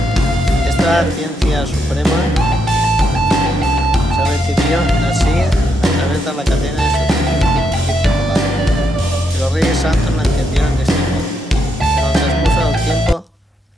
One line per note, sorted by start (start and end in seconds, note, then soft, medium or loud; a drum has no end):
0.00 0.14 A1 medium
0.00 1.07 F5 loud
0.16 0.45 F1 medium
0.16 kick loud
0.16 open hi-hat medium
0.47 0.77 C2 loud
0.47 kick medium
0.47 open hi-hat soft
0.78 1.07 F1 medium
0.78 snare loud
0.78 open hi-hat medium
1.10 open hi-hat soft
1.42 kick loud
1.42 open hi-hat medium
1.72 2.32 D2 medium
1.72 open hi-hat medium
2.05 snare loud
2.05 open hi-hat medium
2.36 2.95 A1 medium
2.36 2.52 A5 loud
2.36 kick loud
2.36 open hi-hat medium
2.53 2.67 G5 loud
2.67 2.83 A5 medium
2.67 open hi-hat medium
2.84 3.02 A5 loud
2.99 3.29 F1 medium
2.99 3.15 G5 medium
2.99 kick medium
2.99 open hi-hat medium
3.16 3.30 A5 loud
3.31 3.60 G1 medium
3.31 3.46 A5 medium
3.31 snare loud
3.31 open hi-hat medium
3.46 3.62 G5 loud
3.62 3.92 C2 medium
3.62 3.77 A5 medium
3.62 open hi-hat medium
3.78 3.94 A5 medium
3.94 4.53 F1 medium
3.94 4.09 G5 loud
3.94 kick loud
3.94 open hi-hat medium
4.11 4.26 A5 medium
4.25 5.48 F5 medium
4.25 open hi-hat medium
4.57 4.87 C2 medium
4.57 snare loud
4.57 open hi-hat medium
4.89 5.18 A1 medium
4.89 kick medium
4.89 open hi-hat medium
5.20 5.50 F1 medium
5.20 kick loud
5.20 open hi-hat medium
5.52 5.82 C2 loud
5.52 kick medium
5.52 open hi-hat soft
5.83 6.13 F1 medium
5.83 snare loud
5.83 open hi-hat medium
6.14 open hi-hat soft
6.46 kick loud
6.46 open hi-hat medium
6.78 7.37 D2 medium
6.78 6.94 A5 loud
6.78 open hi-hat medium
6.94 7.09 E5 medium
7.09 7.27 G5 medium
7.09 snare loud
7.09 open hi-hat medium
7.27 7.41 E5 loud
7.41 7.70 F1 medium
7.41 7.57 A5 loud
7.41 kick loud
7.41 open hi-hat medium
7.57 7.72 E5 loud
7.72 8.02 F1 medium
7.72 7.89 G5 medium
7.72 open hi-hat medium
7.89 8.05 E5 medium
8.04 8.63 G1 loud
8.04 9.26 D5 loud
8.04 kick medium
8.04 open hi-hat medium
8.35 snare loud
8.35 open hi-hat medium
8.67 8.96 A1 loud
8.67 kick medium
8.67 open hi-hat medium
8.99 9.57 F1 medium
8.99 open hi-hat medium
9.30 open hi-hat medium
9.61 9.90 C2 loud
9.61 snare loud
9.61 open hi-hat medium
9.93 10.22 A1 medium
9.93 kick medium
9.93 open hi-hat medium
10.25 10.54 F1 loud
10.25 kick loud
10.25 open hi-hat medium
10.56 10.85 C2 medium
10.56 kick medium
10.56 open hi-hat medium
10.88 11.17 F1 medium
10.88 snare loud
10.88 open hi-hat medium
11.20 open hi-hat soft
11.51 kick loud
11.51 open hi-hat medium
11.81 12.41 D2 medium
11.81 11.97 A5 loud
11.81 open hi-hat medium
11.98 12.15 E5 medium
12.14 12.29 G5 medium
12.14 snare loud
12.14 open hi-hat medium
12.29 12.44 E5 medium
12.45 13.04 A1 medium
12.45 12.60 A5 medium
12.45 kick loud
12.45 open hi-hat medium
12.60 12.74 E5 loud
12.74 12.90 G5 loud
12.74 open hi-hat medium
12.91 13.06 E5 medium
13.07 13.12 F1 loud
13.07 13.12 F5 loud
13.07 kick medium
13.07 open hi-hat soft